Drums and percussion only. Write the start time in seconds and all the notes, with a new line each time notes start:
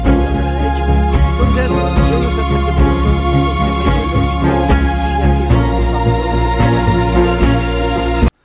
0.06 taiko
1.15 taiko
1.43 taiko low-mid
1.97 taiko
2.78 taiko
3.88 taiko
4.15 taiko low-mid
4.69 taiko
5.51 taiko
6.60 taiko
6.87 taiko low-mid
7.42 taiko
8.23 taiko